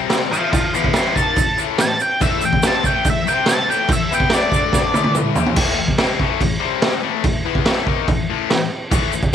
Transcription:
0.00 0.32 C3 medium
0.00 0.33 G3 medium
0.00 0.33 C4 loud
0.10 snare loud
0.10 crash medium
0.10 shaker medium
0.32 0.52 A2 medium
0.32 0.53 E3 medium
0.32 0.54 A3 loud
0.32 0.51 C5 medium
0.32 0.52 A5 medium
0.32 shaker medium
0.52 0.71 A2 medium
0.52 0.71 E3 medium
0.52 0.73 C5 medium
0.52 0.73 A5 medium
0.52 kick loud
0.52 crash medium
0.52 shaker medium
0.75 0.95 E3 loud
0.75 0.96 B3 medium
0.75 0.96 E4 medium
0.75 0.95 A5 medium
0.75 0.96 C6 medium
0.75 shaker medium
0.84 kick medium
0.93 1.16 A2 medium
0.93 1.17 E3 loud
0.93 1.14 A5 medium
0.93 snare loud
0.93 crash medium
0.93 shaker medium
0.97 1.17 A3 loud
0.97 1.17 C6 medium
1.15 1.37 D#3 loud
1.15 1.38 A#3 loud
1.15 1.38 D#4 loud
1.15 1.57 A5 loud
1.15 kick medium
1.15 shaker medium
1.36 1.55 A2 medium
1.36 1.56 E3 medium
1.36 kick loud
1.36 crash medium
1.36 shaker medium
1.57 1.78 A2 medium
1.57 1.78 E3 medium
1.57 1.79 A3 loud
1.57 shaker medium
1.78 1.97 A2 medium
1.78 1.97 E3 medium
1.78 2.01 A5 loud
1.78 snare loud
1.78 crash medium
1.78 shaker loud
2.00 2.22 G5 loud
2.00 shaker medium
2.21 2.42 A2 loud
2.21 2.42 E3 loud
2.21 2.42 A3 loud
2.21 2.42 E5 loud
2.21 kick loud
2.21 crash medium
2.21 shaker medium
2.41 2.61 A2 medium
2.41 2.61 E3 medium
2.41 2.65 G5 medium
2.41 shaker medium
2.53 kick medium
2.63 2.85 C3 loud
2.63 2.85 G3 loud
2.63 2.86 C4 loud
2.63 snare loud
2.63 crash medium
2.63 shaker loud
2.67 2.86 A5 loud
2.84 3.06 A2 loud
2.84 3.06 E3 loud
2.84 3.06 A3 loud
2.84 3.06 G5 loud
2.84 kick medium
2.84 shaker medium
3.05 3.27 A2 medium
3.05 3.27 E3 medium
3.05 kick loud
3.05 crash medium
3.05 shaker medium
3.10 3.28 E5 medium
3.27 3.68 C3 loud
3.27 3.68 G3 loud
3.27 3.68 C4 medium
3.27 3.48 G5 loud
3.27 shaker medium
3.46 3.69 A5 loud
3.46 snare loud
3.46 crash medium
3.46 shaker medium
3.68 3.89 A2 medium
3.68 3.89 E3 loud
3.68 3.89 A3 loud
3.68 3.90 G5 medium
3.68 shaker medium
3.89 4.07 A2 medium
3.89 4.07 E3 medium
3.89 kick loud
3.89 crash medium
3.89 shaker medium
3.93 4.12 E5 medium
4.11 4.31 E3 medium
4.11 4.32 B3 loud
4.11 4.32 E4 loud
4.11 4.33 G5 loud
4.11 shaker medium
4.20 kick medium
4.30 4.52 A2 loud
4.30 4.52 E3 loud
4.30 4.52 A3 loud
4.30 snare loud
4.30 crash medium
4.30 shaker medium
4.34 5.14 D5 loud
4.52 4.93 D3 medium
4.52 4.94 A3 loud
4.52 4.94 D4 loud
4.52 kick medium
4.52 shaker medium
4.72 kick loud
4.72 snare medium
4.72 shaker medium
4.93 5.35 A2 medium
4.93 5.36 E3 medium
4.93 5.36 A3 loud
4.93 high tom medium
4.93 shaker medium
5.04 high tom medium
5.15 mid tom medium
5.15 shaker medium
5.35 5.56 C3 medium
5.35 5.57 G3 loud
5.35 5.57 C4 medium
5.35 floor tom loud
5.35 shaker medium
5.46 floor tom loud
5.56 5.77 A2 medium
5.56 5.77 E3 loud
5.56 5.78 A3 loud
5.56 kick loud
5.56 crash loud
5.56 crash medium
5.78 5.95 A2 medium
5.78 5.95 E3 medium
5.88 kick medium
5.98 6.19 C3 medium
5.98 6.20 G3 loud
5.98 6.20 C4 loud
5.98 snare loud
5.98 crash medium
6.20 6.39 A2 medium
6.20 6.39 E3 loud
6.20 6.41 A3 loud
6.20 kick medium
6.41 6.58 A2 medium
6.41 6.58 E3 medium
6.41 kick loud
6.41 crash medium
6.60 7.02 C3 medium
6.60 7.02 G3 medium
6.60 7.03 C4 loud
6.82 snare loud
6.82 crash medium
7.02 7.22 A2 medium
7.02 7.22 E3 medium
7.02 7.24 A3 loud
7.23 7.41 A2 medium
7.23 7.41 E3 medium
7.23 kick loud
7.23 crash medium
7.45 7.65 E3 loud
7.45 7.66 B3 loud
7.45 7.66 E4 loud
7.55 kick medium
7.66 7.86 A2 loud
7.66 7.87 E3 loud
7.66 7.87 A3 loud
7.66 snare loud
7.66 crash medium
7.87 8.08 D#3 loud
7.87 8.08 A#3 loud
7.87 8.08 D#4 loud
7.87 kick medium
8.08 8.26 A2 medium
8.08 8.26 E3 medium
8.08 kick loud
8.08 crash medium
8.30 8.50 A2 medium
8.30 8.49 E3 loud
8.30 8.50 A3 loud
8.50 8.67 A2 medium
8.50 8.67 E3 medium
8.50 snare loud
8.50 crash medium
8.91 9.12 A2 loud
8.91 9.12 E3 loud
8.91 9.13 A3 loud
8.91 kick loud
8.91 crash medium
8.91 shaker medium
9.12 9.30 A2 medium
9.12 9.30 E3 medium
9.12 shaker medium
9.22 kick medium
9.22 shaker soft

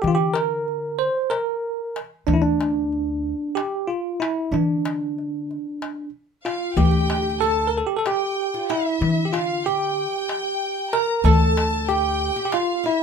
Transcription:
0.02 1.08 D3 medium
0.02 0.10 G4 medium
0.02 darbuka dum medium
0.07 0.16 F4 medium
0.15 0.35 G4 medium
0.34 1.01 A#4 medium
0.34 darbuka tek medium
0.68 darbuka ka soft
0.99 1.32 C5 medium
1.30 1.99 A#4 medium
1.30 darbuka tek medium
1.96 darbuka tek medium
2.27 3.32 D2 medium
2.27 2.35 D4 medium
2.27 darbuka dum medium
2.34 2.42 E4 medium
2.42 3.60 D4 medium
2.61 darbuka tek medium
2.92 darbuka ka soft
3.55 3.89 G4 medium
3.55 darbuka tek medium
3.88 4.21 F4 medium
4.20 4.53 E4 medium
4.20 darbuka tek medium
4.51 5.56 D3 medium
4.51 6.09 D4 medium
4.51 darbuka dum medium
4.85 darbuka tek medium
5.18 darbuka ka soft
5.51 darbuka ka soft
5.82 darbuka tek medium
6.45 6.78 F4 medium
6.45 6.77 F4 medium
6.45 6.75 F5 medium
6.45 darbuka tek medium
6.77 7.81 D2 loud
6.77 7.43 G4 medium
6.77 6.84 G4 medium
6.77 7.42 G5 medium
6.77 darbuka dum medium
6.85 6.90 G4 medium
6.91 6.99 G4 medium
7.00 7.07 G4 medium
7.08 7.14 G4 medium
7.08 darbuka tek medium
7.15 7.21 G4 medium
7.22 7.28 G4 medium
7.30 7.37 G4 medium
7.41 7.69 A4 loud
7.41 7.67 A4 medium
7.41 7.68 A5 medium
7.41 darbuka ka soft
7.67 7.77 A#4 medium
7.78 7.87 A4 medium
7.87 7.96 G4 medium
7.96 7.98 A4 medium
7.96 8.05 A4 medium
8.06 8.54 G4 medium
8.06 8.72 G4 medium
8.06 8.65 G5 medium
8.06 darbuka tek medium
8.54 8.70 F4 medium
8.69 9.35 E4 medium
8.69 9.23 E4 medium
8.69 9.34 E5 medium
8.69 darbuka tek medium
9.01 10.05 D3 medium
9.01 darbuka dum medium
9.25 9.33 G4 medium
9.33 9.66 F4 medium
9.33 9.65 F5 medium
9.33 darbuka tek medium
9.65 10.97 G4 medium
9.65 11.25 G4 medium
9.65 10.93 G5 medium
9.65 darbuka ka soft
10.29 darbuka tek medium
10.93 11.26 A#4 loud
10.93 11.17 A#5 medium
10.93 darbuka tek medium
11.18 11.25 A#5 medium
11.24 12.28 D2 loud
11.24 11.91 A4 loud
11.24 11.89 A4 medium
11.24 11.89 A5 medium
11.24 darbuka dum medium
11.57 darbuka tek medium
11.89 12.44 G4 loud
11.89 12.35 G4 medium
11.89 12.53 G5 medium
11.89 darbuka ka soft
12.36 12.51 G4 medium
12.45 12.53 G4 medium
12.52 12.85 F4 medium
12.52 12.86 F4 medium
12.52 12.85 F5 medium
12.52 darbuka tek medium
12.84 13.02 E4 medium
12.84 13.02 E5 medium

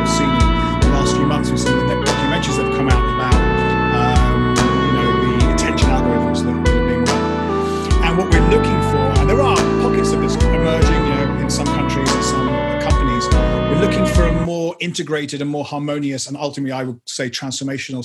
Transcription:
0.00 0.37 A1 medium
0.00 0.81 D3 medium
0.00 0.80 G3 medium
0.00 0.84 G3 medium
0.00 0.82 A3 medium
0.00 0.84 A#3 soft
0.00 0.83 B3 medium
0.00 0.83 E4 medium
0.00 0.85 E4 loud
0.00 0.36 F#4 medium
0.00 0.80 E5 medium
0.00 13.28 A5 medium
0.00 0.80 B5 medium
0.40 0.79 A#1 medium
0.40 kick medium
0.40 closed hi-hat medium
0.81 3.28 B1 loud
0.81 1.59 D3 medium
0.81 1.60 A3 medium
0.81 1.60 B3 medium
0.81 1.61 C#4 medium
0.81 1.39 F#4 loud
0.81 5.78 A4 medium
0.81 3.30 C#5 medium
0.81 3.30 C#6 medium
0.81 kick loud
0.81 closed hi-hat medium
0.85 1.61 F#4 medium
1.66 2.03 B4 loud
1.66 closed hi-hat medium
2.02 2.08 G#4 medium
2.06 2.85 D3 medium
2.06 2.85 A3 medium
2.06 2.85 B3 medium
2.06 2.86 C#4 medium
2.06 2.42 A4 loud
2.06 2.86 A4 medium
2.06 clap loud
2.06 closed hi-hat medium
2.42 2.50 A4 medium
2.49 2.83 G4 loud
2.84 2.92 G4 medium
2.90 3.33 F#4 loud
2.90 kick loud
2.90 closed hi-hat medium
3.31 4.53 B1 loud
3.31 4.10 D#3 medium
3.31 4.10 A3 medium
3.31 4.10 B3 medium
3.31 4.11 C4 medium
3.31 4.16 A4 loud
3.31 5.80 D#5 medium
3.31 5.80 C6 medium
3.31 kick loud
3.31 closed hi-hat medium
3.35 3.40 F4 medium
3.42 4.15 F#4 medium
4.15 5.41 F#4 loud
4.15 kick loud
4.15 closed hi-hat medium
4.56 5.37 C2 loud
4.56 5.34 D#3 medium
4.56 5.35 A3 medium
4.56 5.36 B3 medium
4.56 5.36 C4 medium
4.56 clap loud
4.56 closed hi-hat medium
4.60 5.37 F#4 medium
5.40 5.79 D#2 medium
5.40 5.83 E4 loud
5.40 kick medium
5.40 closed hi-hat medium
5.81 8.34 E2 loud
5.81 6.59 G3 medium
5.81 8.30 G3 medium
5.81 6.60 A3 medium
5.81 6.60 B3 medium
5.81 6.38 D4 medium
5.81 6.61 D4 medium
5.81 8.30 F#5 medium
5.81 8.30 D6 medium
5.81 kick loud
5.81 closed hi-hat medium
5.85 6.61 F#4 medium
6.65 7.04 B4 loud
6.65 kick medium
6.65 closed hi-hat medium
7.06 7.84 G3 medium
7.06 7.85 A3 medium
7.06 7.85 B3 medium
7.06 7.86 D4 medium
7.06 7.86 E4 medium
7.06 7.50 A4 loud
7.06 clap loud
7.06 closed hi-hat medium
7.49 7.90 G4 medium
7.91 8.34 F#4 medium
7.91 kick medium
7.91 closed hi-hat medium
8.31 9.53 G1 loud
8.31 9.09 E3 medium
8.31 9.10 A3 medium
8.31 9.10 B3 medium
8.31 9.11 D4 medium
8.31 10.80 G4 medium
8.31 9.17 A4 loud
8.31 10.80 E5 medium
8.31 10.80 B5 medium
8.31 kick loud
8.31 closed hi-hat medium
8.35 9.11 G4 medium
9.15 10.36 G4 loud
9.15 kick medium
9.15 closed hi-hat medium
9.56 10.37 A1 medium
9.56 10.34 E3 medium
9.56 10.35 A3 medium
9.56 10.36 B3 medium
9.56 10.36 D4 medium
9.56 10.36 E4 medium
9.56 clap loud
9.56 closed hi-hat medium
10.35 10.41 A#4 medium
10.40 10.79 A#1 medium
10.40 10.80 B4 loud
10.40 kick loud
10.40 closed hi-hat medium
10.81 13.29 B1 loud
10.81 10.88 C#3 medium
10.81 11.60 A3 medium
10.81 11.60 B3 medium
10.81 11.61 C#4 medium
10.81 11.34 A4 loud
10.81 13.29 B4 medium
10.81 13.30 C#5 medium
10.81 13.30 C#6 medium
10.81 kick loud
10.81 closed hi-hat medium
10.85 11.63 D3 medium
10.85 11.61 F#4 medium
11.66 12.08 E4 medium
11.66 closed hi-hat medium
12.06 12.84 D3 medium
12.06 12.85 A3 medium
12.06 12.85 B3 medium
12.06 12.49 F#4 loud
12.06 12.86 C#5 medium
12.06 clap loud
12.06 closed hi-hat medium
12.10 12.87 A4 medium
12.48 12.92 D4 medium
12.90 13.35 F#4 loud
12.90 kick medium
12.90 closed hi-hat medium
13.31 14.46 B1 loud
13.31 14.09 D#3 medium
13.31 14.10 A3 medium
13.31 14.11 B3 medium
13.31 14.11 C4 medium
13.31 14.46 D#4 loud
13.31 14.46 B4 medium
13.31 14.46 D#5 medium
13.31 14.46 A5 medium
13.31 14.46 C6 medium
13.31 kick loud
13.31 closed hi-hat medium
13.35 14.11 F#4 medium
14.15 kick loud
14.15 closed hi-hat medium

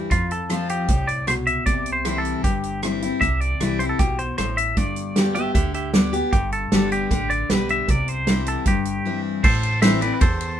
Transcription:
0.11 0.77 F2 medium
0.11 0.85 F2 medium
0.11 0.31 F4 medium
0.11 kick medium
0.11 closed hi-hat medium
0.31 0.70 A4 medium
0.31 closed hi-hat medium
0.49 0.87 F3 medium
0.49 0.87 A3 medium
0.49 0.88 C4 medium
0.49 0.88 F4 medium
0.49 cross-stick medium
0.49 closed hi-hat medium
0.69 1.10 G4 medium
0.69 closed hi-hat medium
0.88 1.54 C2 medium
0.88 1.26 A2 medium
0.88 kick loud
0.88 closed hi-hat medium
1.08 1.28 D5 medium
1.08 closed hi-hat medium
1.27 1.64 B2 medium
1.27 1.33 C5 medium
1.27 cross-stick loud
1.27 closed hi-hat medium
1.47 1.66 E5 medium
1.47 closed hi-hat medium
1.66 2.32 C2 medium
1.66 2.40 C3 medium
1.66 1.90 D5 loud
1.66 kick medium
1.66 closed hi-hat medium
1.86 closed hi-hat medium
1.92 2.19 C5 medium
2.05 2.42 E3 medium
2.05 2.42 G3 medium
2.05 2.43 C4 medium
2.05 2.43 E4 medium
2.05 cross-stick medium
2.05 closed hi-hat medium
2.18 2.44 A4 medium
2.25 closed hi-hat medium
2.44 3.10 G1 medium
2.44 3.18 G2 medium
2.44 2.80 G4 medium
2.44 kick loud
2.44 closed hi-hat medium
2.63 closed hi-hat medium
2.82 3.01 E3 soft
2.82 3.02 G3 soft
2.82 3.02 C4 medium
2.82 3.01 E4 medium
2.82 cross-stick loud
2.82 closed hi-hat medium
3.02 3.22 C4 soft
3.02 3.21 E4 medium
3.02 closed hi-hat medium
3.21 3.55 C2 medium
3.21 3.96 C3 medium
3.21 3.41 E5 loud
3.21 kick medium
3.21 closed hi-hat medium
3.41 3.81 D5 medium
3.41 closed hi-hat medium
3.61 3.94 C2 medium
3.61 3.79 E3 medium
3.61 3.80 G3 soft
3.61 3.80 C4 medium
3.61 3.79 E4 medium
3.61 cross-stick medium
3.61 closed hi-hat medium
3.79 4.00 C4 soft
3.79 3.99 E4 soft
3.79 3.84 C5 medium
3.79 closed hi-hat medium
3.89 4.00 A4 medium
3.99 4.33 B1 medium
3.99 4.37 B2 medium
3.99 4.20 G4 medium
3.99 kick loud
3.99 closed hi-hat medium
4.19 4.37 C5 medium
4.19 closed hi-hat medium
4.38 4.71 A1 medium
4.38 4.76 A2 medium
4.38 4.58 C5 medium
4.38 cross-stick loud
4.38 closed hi-hat medium
4.57 4.77 E5 medium
4.57 closed hi-hat medium
4.77 5.43 G1 medium
4.77 5.51 G2 medium
4.77 5.36 D5 medium
4.77 kick medium
4.77 closed hi-hat medium
4.96 closed hi-hat medium
5.16 5.35 D3 medium
5.16 5.35 G3 medium
5.16 5.35 B3 soft
5.16 5.34 G4 medium
5.16 snare medium
5.16 closed hi-hat medium
5.35 5.55 B3 soft
5.35 5.53 G4 medium
5.35 5.54 G4 medium
5.35 5.54 E5 medium
5.35 closed hi-hat medium
5.54 6.21 D2 medium
5.54 5.93 D3 medium
5.54 5.73 G4 medium
5.54 5.74 E5 medium
5.54 kick loud
5.54 closed hi-hat medium
5.74 5.93 G4 medium
5.74 5.93 E5 medium
5.74 closed hi-hat medium
5.94 6.13 D3 soft
5.94 6.13 G3 soft
5.94 6.13 B3 medium
5.94 6.12 G4 medium
5.94 6.13 D5 medium
5.94 snare loud
5.94 closed hi-hat medium
6.13 6.33 B3 soft
6.13 6.32 G4 medium
6.13 closed hi-hat medium
6.33 6.66 G1 medium
6.33 7.07 G2 medium
6.33 6.52 G4 medium
6.33 kick loud
6.33 closed hi-hat medium
6.52 6.92 A4 medium
6.52 closed hi-hat medium
6.72 7.05 G1 medium
6.72 7.09 D3 medium
6.72 7.09 G3 medium
6.72 7.10 B3 medium
6.72 7.10 G4 medium
6.72 snare medium
6.72 closed hi-hat medium
6.92 7.32 G4 medium
6.92 closed hi-hat medium
7.11 7.44 A1 medium
7.11 7.49 D3 medium
7.11 kick loud
7.11 closed hi-hat medium
7.30 7.50 D5 medium
7.30 closed hi-hat medium
7.50 7.83 B1 medium
7.50 7.87 D3 medium
7.50 7.87 G3 medium
7.50 7.87 B3 soft
7.50 7.87 G4 medium
7.50 7.70 B4 medium
7.50 snare loud
7.50 closed hi-hat medium
7.69 7.90 E5 medium
7.69 closed hi-hat medium
7.88 8.54 C2 medium
7.88 8.62 C3 medium
7.88 8.09 D5 loud
7.88 kick medium
7.88 closed hi-hat medium
8.08 8.48 C5 medium
8.08 closed hi-hat medium
8.27 8.64 E3 medium
8.27 8.65 G3 medium
8.27 8.65 C4 medium
8.27 8.65 E4 medium
8.27 snare medium
8.27 closed hi-hat medium
8.46 8.66 A4 medium
8.46 closed hi-hat medium
8.66 8.99 G1 medium
8.66 9.40 G2 medium
8.66 9.21 G4 medium
8.66 kick loud
8.66 closed hi-hat medium
8.85 closed hi-hat medium
9.05 9.42 E3 soft
9.05 9.42 G3 soft
9.05 9.43 C4 medium
9.05 9.43 E4 medium
9.44 10.09 A1 loud
9.44 10.18 A2 medium
9.44 9.80 A4 medium
9.44 9.81 C5 medium
9.44 kick loud
9.44 crash loud
9.63 ride medium
9.82 10.01 E3 medium
9.82 10.01 A3 medium
9.82 10.02 C4 medium
9.82 10.00 E4 medium
9.82 10.01 C5 medium
9.82 10.01 E5 medium
9.82 snare loud
9.82 ride medium
10.01 10.21 C4 soft
10.01 10.20 E4 medium
10.01 10.13 B4 medium
10.01 10.15 D5 medium
10.01 ride medium
10.14 10.21 B4 medium
10.21 10.60 E2 medium
10.21 10.60 A4 medium
10.21 10.60 C5 medium
10.21 kick loud
10.21 ride medium
10.41 ride medium

